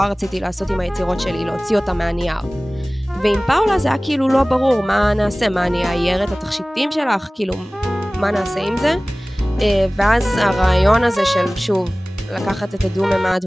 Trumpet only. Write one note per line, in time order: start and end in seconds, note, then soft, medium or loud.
0.58 0.66 D#4 medium
0.69 0.77 A#4 medium
0.88 1.21 G#4 medium
1.19 1.29 C5 medium
1.30 2.18 G#4 medium
3.08 3.21 F4 medium
3.19 3.39 C5 medium
3.37 3.70 A#4 medium
3.69 3.79 A4 medium
4.30 4.45 G4 medium
4.43 4.67 D#5 medium
4.65 4.94 D5 medium
4.95 5.04 C5 medium
5.59 5.70 D#4 medium
5.68 5.90 A#4 medium
5.88 6.18 G4 medium
6.19 6.33 F4 medium
6.31 7.42 D#4 medium
7.73 8.14 G#4 medium
8.13 8.31 F#4 medium
8.32 8.64 F#4 medium
8.63 8.95 A#4 medium
10.24 10.62 B4 medium
10.66 10.83 A#4 medium
10.84 11.13 A#4 medium
11.16 11.44 C#5 loud
13.02 13.32 A#4 medium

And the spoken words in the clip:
אוקיי. רציתי לעשות עם היצירות שלי, להוציא אותם מהנייר. ועם פאולה זה היה כאילו לא ברור, מה נעשה? מה, אני אאייר את התכשיטים שלך? כאילו, מה נעשה עם זה? אה, ואז הרעיון הזה של, שוב, לקחת את הדו-ממד